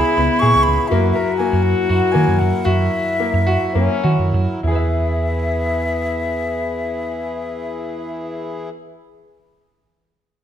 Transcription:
Already playing: harmonium C#3 B3 E4, french horn E4, grand piano G#4, flute B5
0.17 picked electric bass C#2, grand piano B3
0.40 picked electric bass A#2, grand piano G#4, flute C#6
0.55 picked electric bass C#2
0.63 flute B5
0.68 picked electric bass C#2
0.88 grand piano A#3, french horn F#4, flute E5
0.92 picked electric bass F#2, harmonium F#3 A#4
1.12 grand piano A#4, flute E5
1.37 grand piano A#3, flute G#5
1.53 picked electric bass F#2
1.63 flute F#5
1.89 picked electric bass F#2, grand piano F#4
2.12 picked electric bass D#3, grand piano A#3, flute G#5
2.28 picked electric bass F#2
2.39 picked electric bass F#2, flute F#5
2.65 picked electric bass F#2, grand piano F#4, flute E5
3.20 grand piano A#3
3.34 picked electric bass F#2
3.47 grand piano F#4
3.74 picked electric bass F#2, grand piano A#3, french horn C#4
4.03 picked electric bass D#3, grand piano F#4
4.19 picked electric bass F#2
4.34 picked electric bass F#2
4.63 picked electric bass E2, harmonium E3 E4 G#4, french horn B3, grand piano E4, flute E5
4.67 grand piano G#4 B4
4.75 grand piano E5

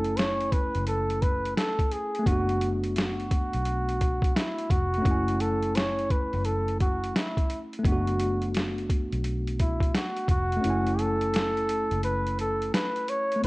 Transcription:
Already playing: fingered electric bass F#1, tine electric piano A3 C#4 E4 G#5, flugelhorn A4
0.04 closed hi-hat
0.17 flugelhorn C#5, snare, closed hi-hat
0.41 closed hi-hat
0.52 flugelhorn B4, kick, closed hi-hat
0.75 fingered electric bass F#1, closed hi-hat
0.86 flugelhorn A4, closed hi-hat
1.10 closed hi-hat
1.22 flugelhorn B4, kick, closed hi-hat
1.45 closed hi-hat
1.57 flugelhorn A4, snare, closed hi-hat
1.79 kick, closed hi-hat
1.91 flugelhorn G#4, closed hi-hat
2.15 closed hi-hat
2.19 tine electric piano A3
2.23 fingered electric bass F#1, tine electric piano B3, flugelhorn F#4, kick, closed hi-hat
2.28 tine electric piano D4
2.32 tine electric piano F#4
2.49 closed hi-hat
2.61 closed hi-hat
2.84 closed hi-hat
2.96 flugelhorn F#4, snare, closed hi-hat
3.20 closed hi-hat
3.31 kick, closed hi-hat
3.54 fingered electric bass B1, closed hi-hat
3.66 closed hi-hat
3.89 closed hi-hat
4.01 kick, closed hi-hat
4.22 kick, closed hi-hat
4.36 flugelhorn E4, snare, closed hi-hat
4.58 closed hi-hat
4.70 fingered electric bass F1, flugelhorn F#4, kick, closed hi-hat
4.94 closed hi-hat
4.98 tine electric piano A3
5.02 fingered electric bass F#1, tine electric piano C#4, kick, closed hi-hat
5.07 tine electric piano E4
5.11 tine electric piano G#5
5.28 closed hi-hat
5.40 flugelhorn A4, closed hi-hat
5.63 closed hi-hat
5.75 flugelhorn C#5, snare, closed hi-hat
5.99 closed hi-hat
6.10 flugelhorn B4, kick, closed hi-hat
6.33 fingered electric bass F#1, closed hi-hat
6.45 flugelhorn A4, closed hi-hat
6.68 closed hi-hat
6.81 flugelhorn F#4, kick, closed hi-hat
7.04 closed hi-hat
7.16 flugelhorn E4, snare, closed hi-hat
7.37 kick, closed hi-hat
7.50 closed hi-hat
7.73 closed hi-hat
7.79 tine electric piano A3
7.83 fingered electric bass F#1, tine electric piano B3, flugelhorn F#4, kick, closed hi-hat
7.88 tine electric piano D4
7.92 tine electric piano F#4
8.07 closed hi-hat
8.20 closed hi-hat
8.42 closed hi-hat
8.54 snare, closed hi-hat
8.78 closed hi-hat
8.89 kick, closed hi-hat
9.12 fingered electric bass B1, closed hi-hat
9.24 closed hi-hat
9.47 closed hi-hat
9.59 flugelhorn E4, kick, closed hi-hat
9.80 kick, closed hi-hat
9.95 flugelhorn F#4, snare, closed hi-hat
10.17 closed hi-hat
10.28 fingered electric bass F1, flugelhorn F#4, kick, closed hi-hat
10.52 closed hi-hat
10.57 tine electric piano A3
10.61 fingered electric bass F#1, tine electric piano C#4, closed hi-hat
10.66 tine electric piano E4
10.70 tine electric piano G#5
10.87 closed hi-hat
10.99 flugelhorn A4, closed hi-hat
11.21 closed hi-hat
11.34 snare, closed hi-hat
11.57 closed hi-hat
11.69 closed hi-hat
11.91 fingered electric bass F#1, closed hi-hat
12.03 flugelhorn B4, closed hi-hat
12.26 closed hi-hat
12.39 flugelhorn A4, closed hi-hat
12.62 closed hi-hat
12.74 flugelhorn B4, snare, closed hi-hat
12.96 closed hi-hat
13.08 flugelhorn C#5, closed hi-hat
13.31 closed hi-hat
13.36 tine electric piano A3
13.40 fingered electric bass F#1, tine electric piano B3, flugelhorn B4, closed hi-hat

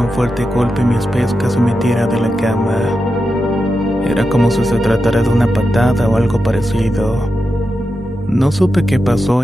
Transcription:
Already playing: synth drone G1 G2, synth texture A#3 A#4
7.57 synth drone G1 G2, analog synth pad D4
8.34 analog synth pad C5
8.67 analog synth pad G4

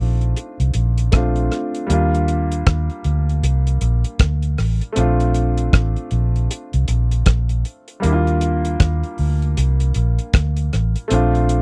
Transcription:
Already playing: grand piano A3 C4 D4 F4
0.00 fingered electric bass A#1
0.21 closed hi-hat
0.37 closed hi-hat
0.60 fingered electric bass C2, closed hi-hat
0.74 fingered electric bass A#1, closed hi-hat
0.98 closed hi-hat
1.12 fingered electric bass A#1, grand piano A3 C4 D4 F4, kick, cross-stick, closed hi-hat
1.36 closed hi-hat
1.52 cross-stick, closed hi-hat
1.75 closed hi-hat
1.87 fingered electric bass D#2, grand piano G3 A#3, closed hi-hat
1.91 grand piano D4 F4
2.14 closed hi-hat
2.28 closed hi-hat
2.52 closed hi-hat
2.67 fingered electric bass D#2, kick, cross-stick, closed hi-hat
2.90 closed hi-hat
3.04 fingered electric bass D2, closed hi-hat
3.29 closed hi-hat
3.43 fingered electric bass C2, closed hi-hat
3.67 closed hi-hat
3.81 fingered electric bass A#1, closed hi-hat
4.04 closed hi-hat
4.19 fingered electric bass D2, kick, cross-stick, closed hi-hat
4.42 closed hi-hat
4.58 fingered electric bass A1, cross-stick, open hi-hat
4.81 closed hi-hat
4.92 grand piano A3 C4 D4, closed hi-hat
4.97 fingered electric bass A#1, grand piano F4
5.20 closed hi-hat
5.34 closed hi-hat
5.57 closed hi-hat
5.73 fingered electric bass A1, kick, cross-stick, closed hi-hat
5.96 closed hi-hat
6.11 fingered electric bass A#1, closed hi-hat
6.36 closed hi-hat
6.51 closed hi-hat
6.73 fingered electric bass C2, closed hi-hat
6.88 fingered electric bass A#1, closed hi-hat
7.11 closed hi-hat
7.26 fingered electric bass A#1, kick, cross-stick, closed hi-hat
7.49 closed hi-hat
7.65 closed hi-hat
7.88 closed hi-hat
8.00 grand piano G3 A#3, closed hi-hat
8.04 fingered electric bass D#2, grand piano D4 E4
8.13 grand piano F4
8.27 closed hi-hat
8.41 closed hi-hat
8.65 closed hi-hat
8.80 fingered electric bass D#2, kick, cross-stick, closed hi-hat
9.03 closed hi-hat
9.18 fingered electric bass D2, open hi-hat
9.42 closed hi-hat
9.57 fingered electric bass C2, closed hi-hat
9.80 closed hi-hat
9.94 fingered electric bass A#1, closed hi-hat
10.18 closed hi-hat
10.33 fingered electric bass D2, kick, cross-stick, closed hi-hat
10.57 closed hi-hat
10.73 fingered electric bass A1, cross-stick, closed hi-hat
10.96 closed hi-hat
11.08 fingered electric bass A#1, grand piano A3 C4 D4, closed hi-hat
11.14 grand piano F4
11.35 closed hi-hat
11.49 closed hi-hat

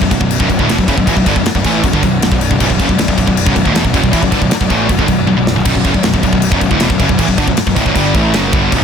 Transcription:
Already playing: string section B3 F#4 D5
0.02 picked electric bass B0, distorted electric guitar B1 F#2, kick
0.11 picked electric bass B0, distorted electric guitar B1 F#2, kick, crash
0.21 picked electric bass B0, distorted electric guitar B1 F#2, kick
0.31 crash
0.40 picked electric bass B0, distorted electric guitar B1 F#2, kick
0.50 picked electric bass B0, distorted electric guitar B1 F#2, kick, crash
0.59 picked electric bass D1, distorted electric guitar D2 A2, kick
0.69 picked electric bass E1, distorted electric guitar E2 B2, snare, crash
0.78 picked electric bass B0, distorted electric guitar B1 F#2, kick
0.88 picked electric bass F#1, distorted electric guitar F#2 C#3, kick, crash
0.98 picked electric bass B0, distorted electric guitar B1 F#2, kick
1.07 picked electric bass A1, distorted electric guitar A2 E3, kick, crash
1.16 picked electric bass B0, distorted electric guitar B1 F#2, kick
1.26 picked electric bass G1, distorted electric guitar G2 D3, kick, crash
1.36 picked electric bass B0, distorted electric guitar B1 F#2, kick
1.46 muted distorted electric guitar stroke, muted picked electric bass stroke, snare, crash
1.55 picked electric bass B0, distorted electric guitar B1 F#2, kick
1.65 picked electric bass A1, distorted electric guitar A2 E3 A3, kick, crash
1.84 picked electric bass B0, distorted electric guitar B1 F#2, kick, crash
1.93 picked electric bass G1, distorted electric guitar G2 D3, kick
2.03 picked electric bass B0, distorted electric guitar B1 F#2, kick, crash
2.22 picked electric bass B0, distorted electric guitar B1 F#2, snare, crash
2.32 picked electric bass B0, distorted electric guitar B1 F#2, kick
2.41 crash
2.51 picked electric bass B0, distorted electric guitar B1 F#2, kick
2.60 picked electric bass B0, distorted electric guitar B1 F#2, kick, crash
2.70 picked electric bass B0, distorted electric guitar B1 F#2, kick
2.80 picked electric bass F#1, distorted electric guitar F#2 C#3, kick, crash
2.89 picked electric bass B0, distorted electric guitar B1 F#2, kick
2.98 picked electric bass B0, distorted electric guitar B1 F#2, snare, crash
3.08 picked electric bass B0, distorted electric guitar B1 F#2, kick
3.17 picked electric bass B0, distorted electric guitar B1 F#2, kick, crash
3.27 picked electric bass B0, distorted electric guitar B1 F#2, kick
3.37 crash
3.46 picked electric bass B0, distorted electric guitar B1 F#2, kick
3.55 picked electric bass B0, distorted electric guitar B1 F#2, kick, crash
3.64 picked electric bass D1, distorted electric guitar D2 A2, kick
3.74 picked electric bass E1, distorted electric guitar E2 B2, snare, crash
3.84 picked electric bass B0, distorted electric guitar B1 F#2, kick
3.94 picked electric bass F#1, distorted electric guitar F#2 C#3, kick, crash
4.03 picked electric bass B0, distorted electric guitar B1 F#2, kick
4.13 picked electric bass A1, distorted electric guitar A2 E3, kick, crash
4.23 picked electric bass B0, distorted electric guitar B1 F#2, kick
4.32 picked electric bass G1, distorted electric guitar G2 D3, kick, crash
4.42 picked electric bass B0, distorted electric guitar B1 F#2, kick
4.51 muted picked electric bass stroke, muted distorted electric guitar stroke, snare, crash
4.61 picked electric bass B0, distorted electric guitar B1 F#2, kick
4.70 picked electric bass A1, distorted electric guitar A2 E3 A3, kick, crash
4.89 picked electric bass B0, distorted electric guitar B1 F#2, kick, crash
4.98 picked electric bass G1, distorted electric guitar G2 D3, kick
5.08 picked electric bass B0, distorted electric guitar B1 F#2, kick, crash
5.27 picked electric bass B0, distorted electric guitar B1 F#2, high tom
5.37 picked electric bass B0, distorted electric guitar B1 F#2
5.47 snare
5.56 picked electric bass B0, distorted electric guitar B1 F#2
5.65 picked electric bass B0, distorted electric guitar B1 F#2, kick, crash
5.75 picked electric bass B0, distorted electric guitar B1 F#2, kick
5.84 picked electric bass F#1, distorted electric guitar F#2 C#3, kick, crash
5.94 picked electric bass B0, distorted electric guitar B1 F#2, kick
6.03 picked electric bass B0, distorted electric guitar B1 F#2, snare, crash
6.14 picked electric bass B0, distorted electric guitar B1 F#2, kick
6.23 picked electric bass B0, distorted electric guitar B1 F#2, kick, crash
6.33 picked electric bass B0, distorted electric guitar B1 F#2, kick
6.42 crash
6.52 picked electric bass B0, distorted electric guitar B1 F#2, kick
6.61 picked electric bass B0, distorted electric guitar B1 F#2, kick, crash
6.71 picked electric bass D1, distorted electric guitar D2 A2, kick
6.80 picked electric bass E1, distorted electric guitar E2 B2, snare, crash
6.90 picked electric bass B0, distorted electric guitar B1 F#2, kick
7.00 picked electric bass F#1, distorted electric guitar F#2 C#3, kick, crash
7.09 picked electric bass B0, distorted electric guitar B1 F#2, kick
7.19 picked electric bass A1, distorted electric guitar A2 E3, kick, crash
7.28 picked electric bass B0, distorted electric guitar B1 F#2, kick
7.38 picked electric bass G1, distorted electric guitar G2 D3, kick, crash
7.47 picked electric bass B0, distorted electric guitar B1 F#2, kick
7.57 muted distorted electric guitar stroke, muted picked electric bass stroke, snare, crash
7.66 picked electric bass B0, distorted electric guitar B1 F#2, kick
7.76 picked electric bass D1, distorted electric guitar D2 A2, kick, crash
7.86 picked electric bass B0, distorted electric guitar B1 F#2, kick
7.95 picked electric bass G1, distorted electric guitar G2 D3 G3, kick, crash
8.14 picked electric bass A1, distorted electric guitar A2 E3 A3, kick, crash
8.34 picked electric bass F#1, distorted electric guitar F#2 C#3 F#3, snare, crash
8.53 picked electric bass G1, distorted electric guitar G2 D3 G3, kick, crash
8.72 picked electric bass B0, distorted electric guitar B1 F#2, kick, crash

